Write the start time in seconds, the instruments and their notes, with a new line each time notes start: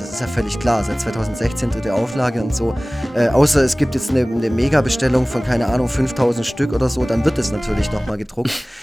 Already playing: tenor saxophone D#4
0.00 tonewheel organ A#3 D#4 G4, clean electric guitar A#3, muted clean electric guitar stroke
0.11 clean electric guitar A#3 D#4 G#4, tenor saxophone F4, muted fingered electric bass stroke, muted clean electric guitar stroke, open hi-hat
0.25 fingered electric bass F2, tonewheel organ F3, clean electric guitar C4, muted clean electric guitar stroke, closed hi-hat
0.38 fingered electric bass G#1, clean electric guitar A#3 D#4 G#4, tonewheel organ D#4 G4, tenor saxophone G#4, muted clean electric guitar stroke, kick, closed hi-hat
0.53 tonewheel organ F3, clean electric guitar A#3
0.64 tonewheel organ G#3 A#3 D#4 G4, clean electric guitar A#3, tenor saxophone F4, muted clean electric guitar stroke, kick, open hi-hat
0.79 fingered electric bass C2, clean electric guitar A#3 D#4 G#4
0.91 fingered electric bass C2, snare, clap, closed hi-hat
1.06 tonewheel organ G#3 A#3 D#4 G4, clean electric guitar G#3, muted clean electric guitar stroke
1.17 fingered electric bass G#1, tonewheel organ F3, clean electric guitar A#3 D#4 G#4, tenor saxophone D#4, muted clean electric guitar stroke, open hi-hat
1.32 tonewheel organ G#3 A#3 D#4 G4, clean electric guitar C4, muted clean electric guitar stroke
1.44 fingered electric bass A#1, tonewheel organ A#2 F3, clean electric guitar G#3 A#3 D4 G4, tenor saxophone C4, kick, closed hi-hat
1.70 fingered electric bass A#1, tonewheel organ G#3 C4 D4 G4, tenor saxophone D4, muted clean electric guitar stroke, kick, closed hi-hat
1.85 clean electric guitar G#3 A#3 D4 G#4, tonewheel organ D4 G4, closed hi-hat
1.97 fingered electric bass A#2, snare, clap, closed hi-hat
2.11 tonewheel organ G#3 C4 D4 G4, clean electric guitar C4, muted clean electric guitar stroke
2.23 clean electric guitar G#3 D4 G4, tenor saxophone A#3, muted fingered electric bass stroke, muted clean electric guitar stroke, open hi-hat
2.38 tonewheel organ A#2 F3, fingered electric bass A#2, clean electric guitar D4, muted clean electric guitar stroke, closed hi-hat
2.49 fingered electric bass C2, clean electric guitar G#3 D4 G4, tenor saxophone C4, tonewheel organ D4 G4, kick, closed hi-hat
2.65 tonewheel organ A#2 F3
2.76 tonewheel organ G#3 C4 D4 G4, clean electric guitar A#3, tenor saxophone D4, muted clean electric guitar stroke, kick, open hi-hat
2.91 fingered electric bass D2, clean electric guitar G#3 D4 G4
3.03 tonewheel organ A#2 F3, tenor saxophone C4, muted clean electric guitar stroke, snare, clap, closed hi-hat
3.17 tonewheel organ G#3 C4 D4 G4, clean electric guitar G#3
3.29 fingered electric bass C2, clean electric guitar F3 G#3 D4 G4, tonewheel organ D4 G4, tenor saxophone D#4, open hi-hat
3.44 fingered electric bass G1, muted clean electric guitar stroke
3.55 fingered electric bass F1, clean electric guitar F3 A#3 D#4 G#4, tonewheel organ F3, kick, closed hi-hat
3.82 fingered electric bass F1, tonewheel organ G#3 A#3 D#4 G4, muted clean electric guitar stroke, closed hi-hat
3.97 clean electric guitar G#3 A#3 D#4 A#4, tonewheel organ D#4 G4
4.09 fingered electric bass F2, snare, clap, closed hi-hat
4.24 tonewheel organ G#3 A#3 D#4 G4, clean electric guitar A#3, muted clean electric guitar stroke
4.29 tenor saxophone A#3
4.35 tenor saxophone G#3, clean electric guitar A#3 D#4 G#4, muted fingered electric bass stroke, muted clean electric guitar stroke, open hi-hat
4.50 fingered electric bass F2, tonewheel organ F3, clean electric guitar C4, muted clean electric guitar stroke, closed hi-hat
4.62 fingered electric bass G#1, clean electric guitar A#3 D#4 G#4, tonewheel organ D#4 G4, muted clean electric guitar stroke, kick, closed hi-hat
4.77 tonewheel organ F3, clean electric guitar A#3
4.88 tonewheel organ G#3 A#3 D#4 G4, clean electric guitar A#3, tenor saxophone A#3, muted clean electric guitar stroke, kick, open hi-hat
5.04 fingered electric bass C2, clean electric guitar A#3 D#4 G#4, tenor saxophone C4
5.15 fingered electric bass C2, tenor saxophone D#4, muted clean electric guitar stroke, snare, clap, closed hi-hat
5.30 tonewheel organ G#3 A#3 D#4 G4, clean electric guitar G#3 A#3 D#4 G#4, tenor saxophone F4
5.41 fingered electric bass G#1, tonewheel organ F3, tenor saxophone D#4, muted clean electric guitar stroke, open hi-hat
5.56 tonewheel organ G#3 A#3 D#4 G4, clean electric guitar C4, muted clean electric guitar stroke
5.68 fingered electric bass A#1, tonewheel organ A#2 F3, clean electric guitar G#3 A#3 D4 G4, tenor saxophone D4, kick, closed hi-hat
5.94 fingered electric bass A#1, tonewheel organ G#3 C4 D4 G4, muted clean electric guitar stroke, kick, open hi-hat
6.09 clean electric guitar G#3 A#3 D4 G#4, tonewheel organ D4 G4, closed hi-hat
6.21 fingered electric bass A#2, snare, clap, closed hi-hat
6.36 tonewheel organ G#3 C4 D4 G4, clean electric guitar C4, muted clean electric guitar stroke
6.47 clean electric guitar G#3 D4 G4, muted clean electric guitar stroke, muted fingered electric bass stroke, open hi-hat
6.62 tonewheel organ A#2 F3, fingered electric bass A#2, clean electric guitar D4, muted clean electric guitar stroke, closed hi-hat
6.73 fingered electric bass C2, clean electric guitar G#3 D4 G4, tonewheel organ D4 G4, kick, closed hi-hat
6.89 tonewheel organ A#2 F3
7.00 tonewheel organ G#3 C4 D4 G4, clean electric guitar A#3, tenor saxophone D4, muted clean electric guitar stroke, kick, open hi-hat
7.15 fingered electric bass D2, clean electric guitar G#3 D4 G4
7.26 fingered electric bass C2, tonewheel organ A#2 F3, muted clean electric guitar stroke, snare, clap, closed hi-hat
7.42 fingered electric bass A#1, tonewheel organ G#3 C4 D4 G4, clean electric guitar G#3, muted clean electric guitar stroke
7.52 clean electric guitar F3, tonewheel organ D4 G4, tenor saxophone F4, open hi-hat
7.68 fingered electric bass A#1, clean electric guitar G#3 D4 G4
7.79 fingered electric bass A#1, tonewheel organ A#2, clean electric guitar A#3 C#4 G#4 C5, tenor saxophone D#4, string section C#5 F5 G#5 C6, kick, crash
8.05 tonewheel organ C#3 G#3 C4, tenor saxophone C#4, muted clean electric guitar stroke, closed hi-hat